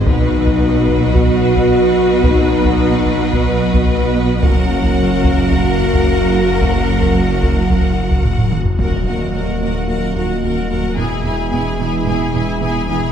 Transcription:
0.06 double bass section B1, detuned saw bass B1, cello section B2, trombone section F#3 B3, analog synth pad F#3 B3 F#4 D#5, french horn section D#4, viola section F#4, violin section B4 D#5, taiko
0.47 taiko
0.88 taiko
1.15 french horn section F#4, taiko
1.56 taiko
2.24 french horn section D#4, taiko
2.65 taiko
3.06 taiko
3.33 french horn section B3, taiko
3.74 taiko
3.89 french horn section B3
4.42 detuned saw bass F#1, double bass section F#1, cello section F#2, trombone section F#3 A#3, analog synth pad F#3 A#3 F#4 F#5, french horn section C#4, viola section F#4, violin section A#4 F#5, taiko
4.83 taiko
5.24 taiko
5.51 french horn section F#4, taiko
5.93 taiko
6.61 french horn section A#3, taiko
7.02 taiko
7.42 taiko
7.70 taiko
8.11 taiko
8.24 taiko low-mid
8.38 taiko low-mid
8.52 taiko mid
8.65 taiko low
8.78 detuned saw bass D#1, double bass section D#2, cello section D#2, trombone section F#3 A#3, analog synth pad F#3 A#3 F#4 D#5, viola section F#4, violin section A#4 F#5, taiko, impact
9.06 cello section D#2, double bass section D#2, viola section F#4, violin section A#4 F#5
9.33 cello section D#2, double bass section D#2, viola section F#4, violin section A#4 F#5
9.60 cello section D#2, double bass section D#2, viola section F#4, violin section A#4 F#5
9.88 cello section D#2, double bass section D#2, viola section F#4, violin section A#4 F#5
10.15 cello section D#2, double bass section D#2, viola section F#4, violin section A#4 F#5
10.42 cello section D#2, double bass section D#2, viola section F#4, violin section A#4 F#5
10.69 cello section D#2, double bass section D#2, viola section F#4, violin section A#4 F#5
10.96 detuned saw bass E1, double bass section E1, cello section E2, analog synth pad E3 B3 G#4 E5, trombone section E3 G#3, viola section E4, violin section G#4 G#5
11.24 double bass section E1, cello section E2, viola section E4, violin section G#4 G#5
11.51 double bass section E1, cello section E2, viola section E4, violin section G#4 G#5
11.79 double bass section E1, cello section E2, viola section E4, violin section G#4 G#5
12.06 double bass section E1, cello section E2, viola section E4, violin section G#4 G#5
12.33 double bass section E1, cello section E2, viola section E4, violin section G#4 G#5
12.61 double bass section E1, cello section E2, viola section E4, violin section G#4 G#5
12.88 double bass section E1, cello section E2, viola section E4, violin section G#4 G#5

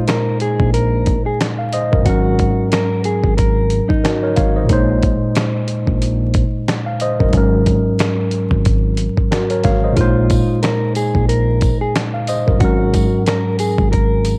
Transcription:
Already playing: tine electric piano A#2 G#3 D#4 C5 D#5
0.08 clean electric guitar A#4, snare, closed hi-hat
0.40 clean electric guitar G#4, closed hi-hat
0.60 fingered electric bass A#1, kick
0.74 clean electric guitar A#4, closed hi-hat
1.06 kick, closed hi-hat
1.26 clean electric guitar G#4
1.41 snare, closed hi-hat
1.59 tine electric piano F5
1.73 tine electric piano C5 D#5, closed hi-hat
1.92 fingered electric bass F#1, tine electric piano A#4, kick
2.01 tine electric piano G#2 F#3
2.06 fingered electric bass G#1, tine electric piano C#4 A#4, clean electric guitar F#4, kick, closed hi-hat
2.39 kick, closed hi-hat
2.72 clean electric guitar A#4, snare, closed hi-hat
3.04 clean electric guitar G#4, closed hi-hat
3.24 fingered electric bass G#1, kick
3.37 clean electric guitar A#4, kick, closed hi-hat
3.70 closed hi-hat
3.89 clean electric guitar D#4, kick
4.04 tine electric piano F#4 A#4, snare, closed hi-hat
4.23 tine electric piano A#4 C#5
4.36 fingered electric bass G#1, tine electric piano C#5 F5, kick, closed hi-hat
4.56 tine electric piano C5 D#5
4.64 tine electric piano A#2 G#3
4.69 fingered electric bass A#1, tine electric piano D#4 C5, kick, closed hi-hat
5.03 kick, closed hi-hat
5.35 snare, closed hi-hat
5.68 closed hi-hat
5.87 fingered electric bass A#1, kick
6.02 closed hi-hat
6.34 kick, closed hi-hat
6.68 snare, closed hi-hat
6.86 tine electric piano F5
7.00 tine electric piano C5 D#5, closed hi-hat
7.20 fingered electric bass F#1, tine electric piano A#4, kick
7.29 tine electric piano G#2 F#3, closed hi-hat
7.33 fingered electric bass G#1, tine electric piano C#4 A#4, kick
7.66 kick, closed hi-hat
7.99 snare, closed hi-hat
8.31 closed hi-hat
8.51 fingered electric bass G#1, kick
8.65 kick, closed hi-hat
8.97 closed hi-hat
9.17 kick
9.31 tine electric piano F#4 A#4, snare, closed hi-hat
9.50 tine electric piano A#4 C#5, closed hi-hat
9.64 fingered electric bass G#1, tine electric piano C#5 F5, kick, snare, closed hi-hat
9.84 tine electric piano C5 D#5
9.92 tine electric piano A#2 G#3
9.97 fingered electric bass A#1, tine electric piano D#4, clean electric guitar F4, kick, closed hi-hat
10.01 tine electric piano C5
10.30 kick, closed hi-hat, tambourine
10.63 clean electric guitar A#4, snare, closed hi-hat
10.95 clean electric guitar G#4, closed hi-hat, tambourine
11.15 fingered electric bass A#1, kick
11.29 clean electric guitar A#4, closed hi-hat
11.61 kick, closed hi-hat, tambourine
11.81 clean electric guitar G#4
11.96 snare, closed hi-hat
12.14 tine electric piano F5
12.27 tine electric piano C5 D#5, closed hi-hat, tambourine
12.47 fingered electric bass F#1, tine electric piano A#4, kick
12.56 tine electric piano G#2 F#3
12.60 fingered electric bass G#1, tine electric piano C#4, clean electric guitar F#4, kick, closed hi-hat
12.65 tine electric piano A#4
12.94 kick, closed hi-hat, tambourine
13.26 clean electric guitar A#4, snare, closed hi-hat
13.59 clean electric guitar G#4, closed hi-hat, tambourine
13.78 fingered electric bass G#1, kick
13.92 clean electric guitar A#4, kick, closed hi-hat
14.25 closed hi-hat, tambourine

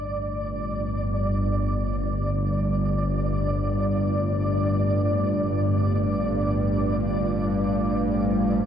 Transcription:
Already playing: synth drone G1 G2, ambient pad A3 F4, synth texture D5
1.47 ambient pad D5
2.31 ambient pad F5
7.42 ambient pad C5

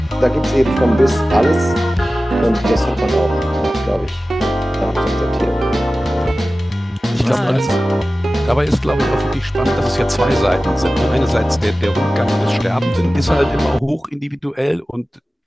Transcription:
0.09 tonewheel organ G#1 C4 D#4, ride
0.43 snare, hi-hat pedal, ride
0.65 hollow-body jazz guitar G3 C4 D4
0.76 tonewheel organ D#2 D#4 G4, ride
0.98 tonewheel organ F4 G#4
1.09 tonewheel organ D#4 G#4, snare, hi-hat pedal, ride
1.30 hollow-body jazz guitar F3 C4 D#4 G#4, kick, ride
1.42 tonewheel organ F2 F4 A#4, ride
1.76 tonewheel organ F2, snare, hi-hat pedal, ride
1.96 tonewheel organ F4 G#4, kick, crash
2.10 tonewheel organ A#1
2.31 hollow-body jazz guitar G#3 B3 D4
2.43 hi-hat pedal, high tom
2.54 snare
2.64 hollow-body jazz guitar G3 A#3 D#4, snare
2.75 tonewheel organ C2 A#3 C4 D4 D#4 G4, kick, crash
2.96 hollow-body jazz guitar F#4, snare
3.08 tonewheel organ D2, hollow-body jazz guitar G4, snare, hi-hat pedal, ride
3.29 tonewheel organ A#3 C4 D4 D#4 G4
3.42 tonewheel organ D#2, ride
3.52 snare
3.62 tonewheel organ D#2, hollow-body jazz guitar G4, snare
3.74 tonewheel organ C2, snare, hi-hat pedal, ride
3.95 kick
4.07 tonewheel organ F1, ride
4.30 hollow-body jazz guitar F#4
4.40 tonewheel organ G1 A3 C4 D#4 F4 G4, hollow-body jazz guitar G4, snare, hi-hat pedal, ride
4.61 ride
4.73 tonewheel organ A1, ride
4.95 tonewheel organ A3 C4 D#4 F4 G4, hollow-body jazz guitar G4, ride
5.06 tonewheel organ C2, snare, hi-hat pedal, ride
5.39 tonewheel organ A#1 A#3 C4 D4 F4 A4, ride
5.61 hollow-body jazz guitar G4
5.72 tonewheel organ C2, hollow-body jazz guitar A4, snare, hi-hat pedal, ride
5.94 ride
6.04 tonewheel organ D2, snare, ride
6.26 hollow-body jazz guitar A4, kick
6.37 tonewheel organ F2, snare, hi-hat pedal, ride
6.59 ride
6.71 tonewheel organ G2, ride
6.91 tonewheel organ G2
7.03 tonewheel organ A#2, snare, hi-hat pedal, ride
7.24 ride
7.36 tonewheel organ C3, ride
7.58 hollow-body jazz guitar A#4
7.69 tonewheel organ G2 G3 C4 D4 E4 A#4, hollow-body jazz guitar G4, snare, hi-hat pedal, ride
7.90 ride
8.01 tonewheel organ F2, ride
8.24 hollow-body jazz guitar G#4
8.34 tonewheel organ D2, snare, hi-hat pedal, ride
8.66 tonewheel organ C2, ride
8.89 hollow-body jazz guitar G#4
8.99 tonewheel organ G#1 C4 D#4 G4 G#4, hollow-body jazz guitar F#4, snare, hi-hat pedal, ride
9.20 ride
9.32 tonewheel organ G1, ride
9.55 hollow-body jazz guitar G4
9.65 tonewheel organ F1 G3 B3 D4 F4 G4, snare, hi-hat pedal, ride
9.86 ride
9.97 tonewheel organ G1, ride
10.18 tonewheel organ G3 B3 D4 F4 G4, hollow-body jazz guitar B4, snare
10.30 tonewheel organ D2, hollow-body jazz guitar A#4, snare, hi-hat pedal, ride
10.41 tonewheel organ B1
10.52 tonewheel organ G1, ride
10.63 tonewheel organ C2 A#3 C4 D4 D#4 G4, ride
10.85 hollow-body jazz guitar C5
10.96 tonewheel organ D2, snare, hi-hat pedal, ride
11.17 ride
11.28 tonewheel organ D#2, ride
11.61 tonewheel organ F2, snare, hi-hat pedal, ride
11.83 hollow-body jazz guitar C5, ride
11.95 tonewheel organ G2 A#3 C4 D4 D#4 G4, hollow-body jazz guitar A#4, ride
12.16 ride
12.27 tonewheel organ G#2, snare, hi-hat pedal, ride
12.49 ride
12.60 tonewheel organ A#2, ride
12.82 hollow-body jazz guitar C5
12.93 tonewheel organ F2, hollow-body jazz guitar A#4, hi-hat pedal
13.04 high tom
13.15 high tom
13.26 tonewheel organ D#2 A#3 D4 D#4 F4 G4, kick, crash
13.36 tonewheel organ D2
13.48 tonewheel organ A#1
13.59 tonewheel organ D2, snare, hi-hat pedal, ride

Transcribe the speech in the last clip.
da gibt es eben von bis alles und das hat man auch, glaube ich, einfach zu akzeptieren. Ich glaube, dabei ist, glaube ich, auch wirklich spannend, dass es ja zwei Seiten sind. Ne? Einerseits der, der Umgang des Sterbenden ist halt immer hoch individuell und